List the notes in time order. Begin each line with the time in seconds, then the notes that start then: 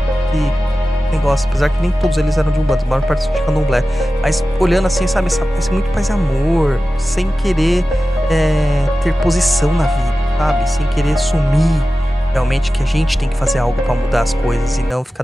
Already playing: F1 G#3 D#4 F4 D#5
0.08 C5
2.03 D#5
2.69 D#1 G3 C#4 D#4 A#4 D#5
3.02 D#5
3.34 C#5
4.00 C5
4.97 C#5
5.32 A#4 C#5
7.91 F1 G#3 F4 C5
8.17 D#5
8.23 C#5
8.87 C#5
9.20 D#5
9.84 F5
10.49 F5
11.16 D#5
13.13 D#1 G3 C#4 A#4
13.46 C#5
13.78 C5
14.43 A#4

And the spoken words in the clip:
E negócio, apesar que nem todos eles eram de umbanda, a maior parte de candomblé. Mas olhando assim, sabe, essa- esse muito paz e amor, sem querer é, ter posição na vida, sabe? Sem querer sumir realmente que a gente tem que fazer algo pra mudar as coisas e não ficar